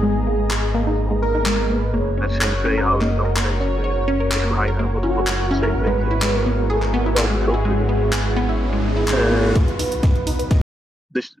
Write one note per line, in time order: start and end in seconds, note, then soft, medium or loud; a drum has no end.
0.00 1.91 G#1 medium
0.00 1.90 G#3 medium
0.00 0.11 G#3 medium
0.00 1.90 B3 medium
0.00 0.71 G#4 loud
0.00 1.90 G#4 medium
0.00 1.90 D#5 medium
0.00 1.90 A#5 medium
0.27 0.30 A#3 medium
0.50 0.56 G#4 medium
0.50 clap loud
0.74 0.78 A#3 loud
0.87 0.92 D#4 medium
1.11 1.14 G#3 medium
1.22 1.71 A#4 medium
1.35 1.42 D#4 medium
1.46 1.54 G#3 medium
1.46 clap loud
1.70 1.73 A#3 medium
1.70 1.95 B4 medium
1.94 5.72 F#1 medium
1.94 2.01 A#3 medium
1.94 9.52 F#4 medium
1.94 5.71 A#4 medium
1.94 2.91 C#5 loud
1.94 9.52 C#5 medium
2.18 2.21 C#4 medium
2.41 2.46 C#5 medium
2.41 clap loud
2.65 2.68 C#4 loud
2.78 2.82 A#4 medium
2.89 3.37 D#5 loud
3.01 3.04 A#3 medium
3.01 clap soft
3.25 3.32 A#4 medium
3.36 3.44 A#3 medium
3.36 clap loud
3.60 3.63 C#4 medium
3.60 4.52 C#5 loud
3.84 3.89 C#5 medium
4.08 4.11 C#4 loud
4.20 4.25 A#4 medium
4.31 clap loud
4.44 4.47 A#3 medium
4.68 4.75 A#4 medium
4.79 4.87 A#3 medium
5.03 5.06 C#4 medium
5.03 5.53 F#4 medium
5.27 5.32 C#5 medium
5.27 clap loud
5.51 5.54 C#4 medium
5.51 5.71 E4 medium
5.63 5.68 A#4 medium
5.74 9.53 G#1 medium
5.74 9.52 G#3 medium
5.74 9.52 B3 medium
5.74 9.52 E4 medium
5.74 6.36 B4 loud
5.74 riser medium
5.87 5.90 G#3 medium
6.11 6.18 E4 medium
6.22 6.30 G#3 medium
6.22 clap loud
6.36 6.66 A#4 loud
6.46 6.49 B3 medium
6.70 6.75 G#4 medium
6.70 7.14 A#4 medium
6.82 clap soft
6.94 6.97 B3 loud
7.06 7.11 E4 medium
7.17 clap loud
7.30 7.33 G#3 medium
7.41 8.33 G#4 loud
7.54 7.61 E4 medium
7.65 7.73 G#3 medium
7.89 7.92 B3 medium
8.12 8.18 G#4 medium
8.12 clap loud
8.36 8.40 B3 loud
8.49 8.54 E4 medium
8.73 8.76 G#3 medium
8.84 9.57 G#4 loud
8.97 9.04 E4 medium
9.08 9.16 G#3 medium
9.08 clap loud
9.32 9.35 B3 medium
9.55 10.62 B1 medium
9.55 9.63 B3 medium
9.55 10.62 D#4 medium
9.55 10.62 F#4 medium
9.55 10.62 B4 medium
9.55 10.50 B4 loud
9.55 kick loud
9.55 snare soft
9.55 closed hi-hat medium
9.55 riser medium
9.68 closed hi-hat soft
9.79 9.82 D#4 medium
9.79 open hi-hat loud
9.92 closed hi-hat medium
10.03 10.08 D#5 medium
10.03 kick loud
10.03 snare soft
10.03 closed hi-hat medium
10.16 closed hi-hat soft
10.27 10.30 D#4 loud
10.27 open hi-hat medium
10.39 10.44 B4 medium
10.39 closed hi-hat medium
10.51 10.62 D#5 loud
10.51 kick loud
10.51 snare soft
10.51 closed hi-hat medium